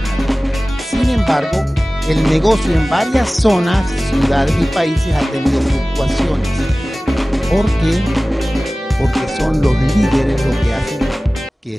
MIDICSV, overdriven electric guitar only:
0, 0, Header, 1, 2, 480
1, 0, Start_track
1, 0, Tempo, 491803
1, 1728, Time_signature, 4, 2, 24, 8
1, 11213, End_track
2, 0, Start_track
2, 0, Title_t, "Overdriven electric guitar"
2, 0, Program_c, 0, 29
2, 47, Note_on_c, 0, 57, 100
2, 171, Note_off_c, 0, 57, 0
2, 184, Note_on_c, 0, 52, 76
2, 228, Note_off_c, 0, 52, 0
2, 528, Note_on_c, 0, 57, 106
2, 626, Note_off_c, 0, 57, 0
2, 662, Note_on_c, 0, 61, 103
2, 756, Note_off_c, 0, 61, 0
2, 768, Note_on_c, 0, 64, 99
2, 1238, Note_off_c, 0, 64, 0
2, 1250, Note_on_c, 0, 52, 83
2, 1308, Note_off_c, 0, 52, 0
2, 1390, Note_on_c, 0, 66, 78
2, 1461, Note_off_c, 0, 66, 0
2, 1732, Note_on_c, 0, 64, 106
2, 2200, Note_off_c, 0, 64, 0
2, 2452, Note_on_c, 0, 57, 81
2, 2573, Note_off_c, 0, 57, 0
2, 2586, Note_on_c, 0, 59, 78
2, 2918, Note_off_c, 0, 59, 0
2, 2928, Note_on_c, 0, 66, 78
2, 2987, Note_off_c, 0, 66, 0
2, 3065, Note_on_c, 0, 57, 78
2, 3109, Note_off_c, 0, 57, 0
2, 3407, Note_on_c, 0, 57, 83
2, 3637, Note_off_c, 0, 57, 0
2, 3646, Note_on_c, 0, 54, 103
2, 3770, Note_off_c, 0, 54, 0
2, 3783, Note_on_c, 0, 59, 78
2, 3877, Note_off_c, 0, 59, 0
2, 3888, Note_on_c, 0, 57, 102
2, 4011, Note_off_c, 0, 57, 0
2, 4027, Note_on_c, 0, 52, 81
2, 4070, Note_off_c, 0, 52, 0
2, 4369, Note_on_c, 0, 57, 104
2, 4467, Note_off_c, 0, 57, 0
2, 4506, Note_on_c, 0, 61, 100
2, 4598, Note_off_c, 0, 61, 0
2, 4607, Note_on_c, 0, 64, 103
2, 5077, Note_off_c, 0, 64, 0
2, 5088, Note_on_c, 0, 52, 86
2, 5147, Note_off_c, 0, 52, 0
2, 5226, Note_on_c, 0, 66, 76
2, 5299, Note_off_c, 0, 66, 0
2, 5569, Note_on_c, 0, 64, 108
2, 6038, Note_off_c, 0, 64, 0
2, 6287, Note_on_c, 0, 57, 80
2, 6411, Note_off_c, 0, 57, 0
2, 6425, Note_on_c, 0, 59, 78
2, 6758, Note_off_c, 0, 59, 0
2, 6769, Note_on_c, 0, 66, 77
2, 6827, Note_off_c, 0, 66, 0
2, 6905, Note_on_c, 0, 57, 78
2, 6949, Note_off_c, 0, 57, 0
2, 7250, Note_on_c, 0, 57, 80
2, 7479, Note_off_c, 0, 57, 0
2, 7489, Note_on_c, 0, 57, 105
2, 7612, Note_off_c, 0, 57, 0
2, 7629, Note_on_c, 0, 62, 78
2, 7720, Note_off_c, 0, 62, 0
2, 7731, Note_on_c, 0, 60, 95
2, 7853, Note_off_c, 0, 60, 0
2, 7868, Note_on_c, 0, 55, 73
2, 7910, Note_off_c, 0, 55, 0
2, 8212, Note_on_c, 0, 60, 101
2, 8308, Note_off_c, 0, 60, 0
2, 8345, Note_on_c, 0, 64, 101
2, 8438, Note_off_c, 0, 64, 0
2, 8449, Note_on_c, 0, 67, 108
2, 8918, Note_off_c, 0, 67, 0
2, 8929, Note_on_c, 0, 55, 82
2, 8987, Note_off_c, 0, 55, 0
2, 9069, Note_on_c, 0, 69, 78
2, 9140, Note_off_c, 0, 69, 0
2, 9410, Note_on_c, 0, 67, 107
2, 9879, Note_off_c, 0, 67, 0
2, 10129, Note_on_c, 0, 60, 82
2, 10252, Note_off_c, 0, 60, 0
2, 10267, Note_on_c, 0, 62, 77
2, 10598, Note_off_c, 0, 62, 0
2, 10608, Note_on_c, 0, 69, 73
2, 10667, Note_off_c, 0, 69, 0
2, 10747, Note_on_c, 0, 60, 79
2, 10790, Note_off_c, 0, 60, 0
2, 11089, Note_on_c, 0, 60, 84
2, 11213, Note_off_c, 0, 60, 0
2, 11213, End_track
0, 0, End_of_file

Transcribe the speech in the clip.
nada. Sin embargo, el negocio en varias zonas, ciudades y países ha tenido fluctuaciones. ¿Por qué? Porque son los líderes los que hacen que